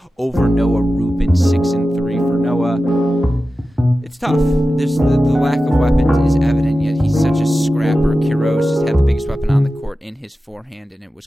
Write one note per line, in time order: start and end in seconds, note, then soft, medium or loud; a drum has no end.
0.34 0.94 A#1 medium
0.34 1.18 F3 medium
0.34 1.19 A#3 medium
0.34 1.20 C#4 medium
0.38 1.20 G#4 medium
1.09 muted fingered electric bass stroke soft
1.28 1.57 F2 medium
1.40 1.98 F3 medium
1.40 1.99 A#3 medium
1.40 1.99 C#4 medium
1.45 2.00 G#4 medium
2.13 2.70 F3 medium
2.13 2.70 A#3 medium
2.13 2.22 C4 soft
2.17 2.72 G#4 medium
2.22 2.75 C#4 medium
2.84 3.20 F3 medium
2.84 3.21 A#3 medium
2.84 3.22 C#4 medium
2.88 3.23 G#4 medium
3.23 3.38 B1 medium
3.59 muted fingered electric bass stroke soft
3.78 3.91 B2 medium
4.27 4.84 D#3 medium
4.27 4.85 B3 medium
4.27 4.85 C#4 medium
4.31 4.86 A4 medium
4.97 5.55 D#3 medium
4.97 5.56 B3 medium
4.97 5.56 C#4 medium
4.97 5.33 D#5 medium
5.01 5.30 B1 medium
5.01 5.57 G#4 medium
5.35 5.69 F#5 medium
5.69 6.09 C2 medium
5.69 5.98 D#3 medium
5.69 5.99 B3 medium
5.69 6.00 C#4 medium
5.69 6.05 A5 medium
5.74 6.01 B4 medium
6.05 6.66 C#2 medium
6.05 6.89 D#3 medium
6.05 6.90 A#3 medium
6.05 6.91 C#4 medium
6.10 6.92 F4 medium
6.80 muted fingered electric bass stroke soft
7.00 7.28 G#1 medium
7.13 7.70 D#3 medium
7.13 7.71 A#3 medium
7.13 7.72 C#4 medium
7.18 7.23 E4 medium
7.24 7.76 F4 medium
7.84 8.41 D#3 medium
7.84 8.42 A#3 medium
7.84 8.43 C#4 medium
7.89 7.94 F#4 medium
7.95 8.26 G#4 medium
8.41 8.56 A#4 soft
8.41 8.56 C#5 medium
8.57 8.76 A#4 medium
8.76 9.11 F4 medium
8.76 9.11 G#4 medium
8.94 9.09 C#2 medium
9.29 muted fingered electric bass stroke soft
9.49 9.62 C#3 medium